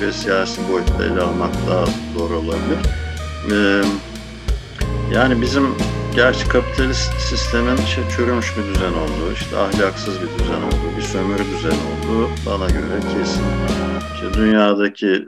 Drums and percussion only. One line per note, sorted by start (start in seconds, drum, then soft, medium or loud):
0.21 ride medium
0.54 ride medium
0.87 kick loud
0.87 ride medium
1.20 ride medium
1.53 ride medium
1.86 snare loud
1.86 ride medium
2.19 ride medium
2.52 ride medium
2.84 kick loud
2.84 snare soft
2.84 ride medium
3.17 ride medium
3.50 ride medium
3.82 snare loud
3.82 ride medium
4.15 ride medium
4.48 kick medium
4.48 ride medium
4.81 kick loud
4.81 ride medium
5.14 ride medium
5.47 ride medium
5.79 snare loud
5.79 ride medium
6.12 ride medium
6.45 kick medium
6.45 ride medium
6.78 kick loud
6.78 snare soft
6.78 ride medium
7.11 ride medium
7.45 ride medium
7.77 snare loud
7.77 ride medium
8.09 ride medium
8.42 ride medium
8.75 kick loud
8.75 ride medium
9.07 ride medium
9.40 ride medium
9.72 snare loud
9.72 ride medium
10.06 ride medium
10.39 kick medium
10.39 ride medium
10.71 kick loud
10.71 snare soft
10.71 ride medium
11.04 ride medium
11.38 ride medium
11.71 snare loud
11.71 ride medium
12.02 ride medium
12.37 ride medium
12.69 kick loud
12.69 ride medium
13.02 ride medium
13.35 ride medium
13.68 snare loud
13.68 ride medium
14.01 ride medium
14.33 kick medium
14.33 ride medium